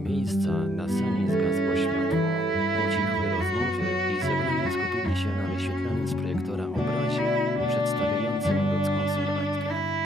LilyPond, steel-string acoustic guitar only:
\new Staff \with { instrumentName = "Steel-string acoustic guitar" } { \clef bass \time 4/4 \key b \minor \tempo 4 = 72 << { r16 g4 cis'16 e'16 cis'8 g4 cis'8. | r16 b4 cis'16 cis'16 cis'16 r16 ais4 cis'16 fis'16 cis'16 | <d a d' fis'>2 <d b d' fis'>2 | } \\ { g,8 e8 g,8 e8 g,8 e8 g,8 a,16 g,16 | fis,8 fis8 cis8 fis8 fis,8 fis8 cis8 fis8 | b,4 b,8 a,8 g,2 | } >> }